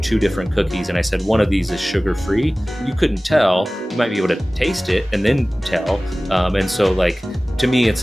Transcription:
Already playing: G#3 B3 D#4 F#4 A#5
0.09 A#4 B4 C#5
0.21 G#1 F#3 C#4 D#4 F4 A#4, open hi-hat
0.46 D#2, kick
0.60 D#2
0.70 F#3 C#4 D#4 F4 F#4 A#4 C#5 F5, open hi-hat
0.84 F#2
0.95 kick
1.19 muted clean electric guitar stroke, open hi-hat
1.33 D#2 F#3 C#4 D#4 F4 A#4, muted clean electric guitar stroke
1.44 A#1, kick
1.58 A#1
1.68 F#3 C#4 D#4 F#4 A#4 C#5 F5, open hi-hat
1.94 kick
2.07 F#3 C#4 D#4 F#4 A#4 C#5 F5 G#5
2.18 D#1, open hi-hat
2.43 G#2, kick
2.56 G#2, kick, open hi-hat
2.67 G#3 B3 D#4 F#4 A#4 B4 F#5, open hi-hat
2.80 B2
2.92 kick
3.16 muted clean electric guitar stroke, open hi-hat
3.29 G#2 G#3 B3 D#4 F#4 A#4, muted clean electric guitar stroke
3.54 G#3 B3 D#4 F#4 A#4
3.65 G#3 B3 D#4 F#4 A#4 B4 C#5 A#5, open hi-hat
3.90 snare
4.03 A#4 B4 F#5
4.15 F#3 C#4 D#4 F4 A#4, open hi-hat
4.28 snare
4.40 D#2, kick, closed hi-hat
4.53 D#2, closed hi-hat
4.63 F#3 C#4 D#4 F4 F#4 A#4 C#5 F5, open hi-hat
4.78 F#2, closed hi-hat
4.89 kick, clap, closed hi-hat
5.13 muted clean electric guitar stroke, open hi-hat
5.26 D#2 F#3 C#4 D#4 F4 A#4, muted clean electric guitar stroke, closed hi-hat
5.38 A#1, kick, closed hi-hat
5.51 A#1, closed hi-hat
5.62 F#3 C#4 D#4 F#4 A#4 C#5 D#5, open hi-hat
5.76 closed hi-hat
5.87 kick, clap, closed hi-hat
6.00 F#3 C#4 D#4 F#4 A#4 C#5 F5
6.12 D#1, open hi-hat
6.25 closed hi-hat
6.36 G#2, kick, closed hi-hat
6.49 G#2, closed hi-hat
6.60 G#3 B3 D#4 F#4 A#4 B4 F#5, clap, open hi-hat
6.74 B2, closed hi-hat
6.85 kick, clap, closed hi-hat
7.09 muted clean electric guitar stroke, open hi-hat
7.23 G#2 G#3 B3 D#4 F#4 A#4, muted clean electric guitar stroke, closed hi-hat
7.34 kick, closed hi-hat
7.47 D#2 G#3 B3 D#4 F#4 A#4, closed hi-hat
7.58 G#3 B3 D#4 F#4 A#4 B4 F#5 A#5, open hi-hat
7.73 closed hi-hat
7.84 kick, clap, closed hi-hat
7.96 A#4 B4 C#5

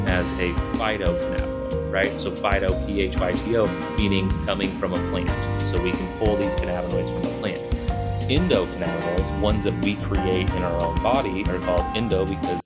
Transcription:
Already playing: G3 F4 A4 A#4
0.07 C2 C3 G3 A#3 C4 D#4 A#4, kick, crash
0.41 closed hi-hat, muted conga
0.55 C3 C4 D#4 A#4, kick
0.74 snare, closed hi-hat, high conga
1.04 C3 C4 D#4 A#4 C5, kick, open hi-hat, low conga
1.20 C3 C4 D#4 A#4, closed hi-hat
1.38 kick, closed hi-hat
1.71 D#2 A#4, closed hi-hat, muted conga
2.03 D5, snare, closed hi-hat, high conga
2.36 closed hi-hat
2.52 kick, snare, high conga
2.69 C2 D#5, kick, closed hi-hat
3.01 closed hi-hat, muted conga
3.15 C3 C4 D#4 A#4, kick
3.33 snare, closed hi-hat, high conga
3.64 C3 C4 D#4 A#4, open hi-hat, low conga
3.80 C3 C4 D#4 A#4, closed hi-hat
3.98 G2, kick, closed hi-hat
4.30 D#2, kick, closed hi-hat, muted conga, low conga
4.47 closed hi-hat
4.63 snare, closed hi-hat, high conga
4.95 F1 C3 C4 D#4 A4, closed hi-hat
5.12 high conga
5.27 G1 G3 D4 F4 A#4, kick, closed hi-hat
5.60 closed hi-hat, muted conga
5.75 G3 D4 F4 A#4, kick
5.93 snare, closed hi-hat, high conga
6.25 G3 D4 F4 A#4 C5, kick, open hi-hat, muted conga, low conga
6.41 G3 D4 F4 A5, closed hi-hat
6.58 kick, closed hi-hat
6.90 A#1 A#4, closed hi-hat, muted conga
7.23 D5, snare, closed hi-hat, high conga
7.56 closed hi-hat
7.72 kick, snare, high conga
7.88 G1 F5, kick, closed hi-hat
8.21 closed hi-hat, muted conga
8.36 G3 D4 F4 A#4, kick
8.53 snare, closed hi-hat, high conga
8.84 G3 D4 F4 A#4, open hi-hat, low conga
9.01 G3 D4 F4 G4, closed hi-hat
9.18 D2, kick, closed hi-hat
9.50 kick, closed hi-hat, muted conga, low conga
9.67 A#1, closed hi-hat
9.83 muted fingered electric bass stroke, snare, closed hi-hat, high conga
10.01 G1
10.14 G2 G3 D4 F4 C5 G5, kick, closed hi-hat
10.32 snare, high conga
10.47 C2 C3 G3 A#3 C4 D#4 A#4 A#5, kick, closed hi-hat
10.80 A#5, closed hi-hat, muted conga
10.96 C3 C4 D#4 A#4, kick
11.13 snare, closed hi-hat, high conga
11.44 C3 C4 D#4 A#4, kick, closed hi-hat, low conga
11.61 C3 C4 D#4 C5, closed hi-hat
11.72 F#5
11.78 G5, kick, closed hi-hat
12.10 D#2, closed hi-hat, muted conga
12.27 closed hi-hat
12.42 G5, snare, closed hi-hat, high conga

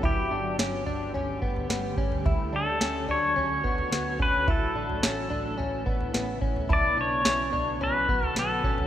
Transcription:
Already playing: D3
0.03 G1 G3 A3 E4 G4, kick, floor tom
0.31 G1 D4
0.59 G1 C#4, snare
0.86 G1 D4, floor tom
1.14 G1 C#4, floor tom
1.42 G1 B3, kick
1.56 floor tom
1.69 G1 B3, snare
1.97 G1 C#4, kick
2.12 floor tom
2.25 D2 F#3 E4 F#4, kick, floor tom
2.53 D2 D4 A4
2.81 D2 C#4, snare
3.08 D2 D4 C#5, floor tom
3.36 D2 C#4, floor tom
3.64 D2 B3, kick
3.78 floor tom
3.92 D2 B3, snare
4.19 D2 C#4 B4, kick
4.34 floor tom
4.48 A1 C#3 B3 E4 A4, kick, floor tom
4.75 A1 D4
4.89 floor tom
5.03 A1 C#4, snare
5.30 A1 D4, floor tom
5.58 A1 C#4, floor tom
5.86 A1 B3, kick
6.01 floor tom
6.14 A1 B3, snare
6.41 A1 C#4, kick
6.56 floor tom
6.69 B1 D3 F#3 E4 F#4 D5 A5, kick, floor tom
6.97 B1 D4 C#5
7.25 B1 C#4, snare
7.53 B1 D4, floor tom
7.81 B1 C#4 B4, floor tom
8.09 B1 B3, kick
8.23 floor tom
8.27 A4
8.36 B1 B3 A4, snare
8.64 B1 C#4, kick
8.78 floor tom

